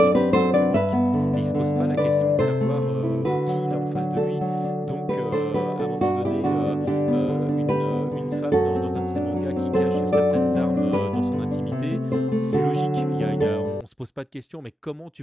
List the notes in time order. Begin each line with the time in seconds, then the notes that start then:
Already playing: F#2 F#3 C4 D4 A4 D5
0.14 C4 G4 B4
0.33 F#3 A4 C5
0.53 D4 B4 D5
0.74 G2 B4 E5
0.93 B3
1.13 D3
1.33 D4
1.54 D3
1.76 B3
1.97 D3 B4 D5
2.21 D4
2.39 C3 A4 C5
2.61 A3
2.82 C4
3.03 E4
3.25 D3 F#4 B4
3.47 F#3
3.71 D4
3.95 F#3
4.17 D4 F#4 A4
4.41 F#3
4.64 D4
4.87 F#3
5.09 G4 B4
5.32 D4 A4 C5
5.54 F#3 G4 B4
5.79 D4 F#4 A4
6.01 G2 D4 F#4
6.25 B3 E4 G4
6.44 D3 D4 F#4
6.67 D4
6.87 D3 D4 G4
7.08 B3
7.28 D3
7.49 D4
7.69 G4 B4
7.90 B3
8.11 D3
8.32 D4
8.52 F#2 F#4 A4
8.75 C4
8.95 F#3
9.16 D4
9.36 F#3
9.56 C4
9.73 F#3 A4 C5
9.94 D4
10.13 A4 D5
10.35 C4
10.55 F#3
10.77 D4
10.93 G2 G4 B4
11.13 B3
11.33 D3
11.51 D4
11.72 C3
11.91 A3
12.12 C4 A4 C5
12.32 A3
12.53 D3 F#4 A4
12.75 F#3
12.97 C4
13.20 F#3
13.40 G2 D4 A4
13.65 G3